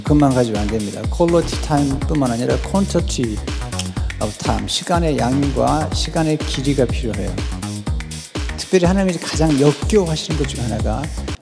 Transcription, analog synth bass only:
0.07 0.37 D#2 loud
0.68 0.76 D#2 loud
1.28 1.38 C#2 loud
1.42 1.49 D#1 loud
1.53 1.68 A#2 medium
1.66 1.74 D#1 medium
1.77 1.86 D#2 medium
1.90 1.98 D#1 medium
2.02 2.33 C#2 medium
2.64 3.01 C#2 loud
2.99 3.30 G#2 loud
3.37 3.44 C#2 medium
3.61 3.69 B2 medium
3.72 3.90 F#2 medium
3.97 4.28 F#1 loud
4.59 4.66 F#1 loud
5.19 5.28 C#2 loud
5.32 5.40 F#2 medium
5.43 5.58 D#2 medium
5.56 5.64 F#2 medium
5.67 5.77 F#1 medium
5.81 5.88 F#2 medium
5.92 6.23 G#1 loud
6.54 6.91 G#1 loud
6.89 7.20 D#2 loud
7.27 7.35 G#1 medium
7.52 7.59 F#2 medium
7.63 7.80 G#2 medium
7.87 8.18 D#2 loud
8.49 8.57 D#2 loud
8.85 8.94 A#1 loud
9.82 10.13 C#2 loud
10.44 10.81 C#2 loud
10.80 11.11 G#2 loud
11.17 11.25 C#2 medium

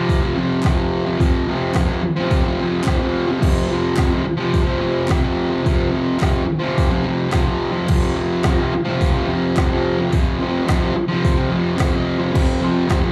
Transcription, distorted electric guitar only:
0.00 0.23 C3 medium
0.00 0.20 F3 medium
0.21 0.36 C3 medium
0.21 0.38 F3 medium
0.35 0.62 F2 medium
0.35 0.64 C3 medium
0.35 0.66 F3 medium
0.62 1.19 F2 medium
0.62 0.78 C3 loud
0.66 0.75 F3 loud
0.75 1.07 C3 medium
0.75 1.05 F3 medium
1.05 1.19 C3 medium
1.05 1.21 F3 medium
1.19 1.46 F2 medium
1.19 1.47 C3 loud
1.19 1.49 F3 loud
1.47 1.72 F2 medium
1.47 1.73 C3 medium
1.47 1.75 F3 medium
1.72 2.02 F2 medium
1.72 1.88 C3 medium
1.72 1.86 F3 medium
1.87 2.02 C3 medium
1.87 2.03 F3 medium
2.03 muted distorted electric guitar stroke soft
2.16 2.45 C3 medium
2.16 2.43 F3 medium
2.44 2.59 C3 medium
2.44 2.61 F3 medium
2.58 2.83 F2 medium
2.58 2.84 C3 medium
2.58 2.87 F3 medium
2.83 3.40 F2 loud
2.83 3.01 C3 loud
2.83 2.98 F3 loud
2.99 3.30 C3 medium
2.99 3.27 F3 medium
3.28 3.41 C3 medium
3.28 3.43 F3 medium
3.40 3.68 F2 medium
3.40 3.69 C3 loud
3.40 3.71 F3 loud
3.68 3.96 F2 medium
3.68 3.97 C3 medium
3.68 3.99 F3 medium
3.96 4.24 F2 medium
3.96 4.13 C3 medium
3.96 4.10 F3 medium
4.10 4.24 C3 medium
4.10 4.26 F3 medium
4.24 muted distorted electric guitar stroke soft
4.37 4.65 C3 medium
4.37 4.62 F3 medium
4.63 4.78 C3 medium
4.63 4.81 F3 medium
4.78 5.07 F2 medium
4.78 5.07 C3 medium
4.78 5.09 F3 medium
5.07 5.63 F2 medium
5.07 5.23 C3 loud
5.07 5.21 F3 loud
5.22 5.52 C3 medium
5.22 5.50 F3 medium
5.51 5.64 C3 medium
5.51 5.67 F3 medium
5.63 5.90 F2 medium
5.63 5.91 C3 loud
5.63 5.93 F3 loud
5.90 6.19 F2 medium
5.90 6.19 C3 medium
5.90 6.22 F3 medium
6.19 6.45 F2 medium
6.19 6.34 C3 medium
6.19 6.31 F3 medium
6.32 6.44 C3 medium
6.32 6.45 F3 medium
6.45 muted distorted electric guitar stroke soft
6.59 6.90 C3 medium
6.59 6.89 F3 medium
6.89 7.04 C3 medium
6.89 7.06 F3 medium
7.03 7.29 F2 medium
7.03 7.30 C3 medium
7.03 7.32 F3 medium
7.29 7.85 F2 medium
7.29 7.47 C3 loud
7.29 7.44 F3 loud
7.44 7.72 F3 medium
7.49 7.74 C3 medium
7.72 7.86 C3 medium
7.72 7.90 F3 medium
7.85 8.15 F2 medium
7.85 8.16 C3 medium
7.90 8.18 F3 medium
8.15 8.43 F2 medium
8.15 8.45 C3 medium
8.15 8.47 F3 medium
8.44 8.72 F2 medium
8.44 8.60 C3 medium
8.48 8.57 F3 medium
8.58 8.72 C3 medium
8.58 8.74 F3 medium
8.72 muted distorted electric guitar stroke soft
8.84 9.15 C3 medium
8.84 9.13 F3 medium
9.13 9.27 C3 medium
9.13 9.30 F3 medium
9.26 9.55 F2 medium
9.26 9.55 C3 medium
9.30 9.58 F3 medium
9.56 10.10 F2 medium
9.56 9.73 C3 loud
9.56 9.70 F3 loud
9.70 9.99 C3 medium
9.70 9.98 F3 medium
9.98 10.11 C3 medium
9.98 10.15 F3 medium
10.11 10.38 F2 medium
10.11 10.40 C3 medium
10.15 10.42 F3 loud
10.39 10.66 F2 medium
10.39 10.67 C3 medium
10.39 10.69 F3 medium
10.66 10.94 F2 medium
10.66 10.82 C3 loud
10.66 10.79 F3 medium
10.80 10.93 C3 medium
10.80 10.96 F3 medium
10.94 muted distorted electric guitar stroke soft
11.08 11.36 C3 medium
11.08 11.33 F3 medium
11.34 11.51 C3 medium
11.34 11.52 F3 medium
11.50 11.76 F2 medium
11.50 11.77 C3 medium
11.50 11.79 F3 medium
11.77 12.32 F2 loud
11.77 11.94 C3 loud
11.77 11.91 F3 loud
11.92 12.20 C3 medium
11.92 12.18 F3 medium
12.19 12.33 C3 medium
12.19 12.35 F3 medium
12.33 12.60 F2 medium
12.33 12.61 C3 loud
12.33 12.64 F3 loud
12.61 12.87 F2 medium
12.61 12.88 C3 medium
12.61 12.90 F3 medium
12.87 13.12 F2 medium
12.87 13.03 C3 medium
12.87 13.00 F3 medium
13.00 13.12 C3 medium
13.00 13.12 F3 medium

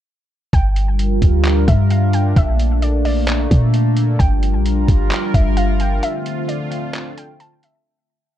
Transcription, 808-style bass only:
0.53 1.19 G1 loud
1.22 1.66 D2 loud
1.68 2.34 G2 loud
2.36 3.47 A#1 loud
3.51 4.17 A#2 loud
4.20 4.56 G1 loud
4.54 4.87 A#1 loud
4.88 5.10 G1 loud
5.34 6.00 G1 loud

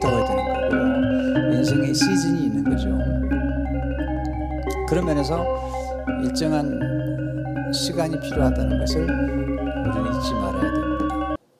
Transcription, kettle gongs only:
0.00 1.34 C2 loud
0.06 1.97 C5 medium
0.71 0.79 C#4 soft
1.35 3.28 C3 medium
2.02 2.10 C#4 soft
2.66 4.64 C4 medium
2.71 6.80 C2 loud
3.31 3.39 C#4 medium
4.67 4.75 C#4 soft
5.36 7.51 C5 medium
6.09 6.17 C#4 medium
6.81 9.05 C3 medium
7.55 7.63 C#4 soft
8.31 10.58 C4 medium
8.36 11.36 C2 loud
9.09 9.17 C#4 soft
10.63 10.71 C#4 soft

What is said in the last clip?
더워야 되는 거고요. 인생의 시즌이 있는 거죠. 그런 면에서 일정한 시간이 필요하다는 것을 우리는 잊지 말아야 됩니다.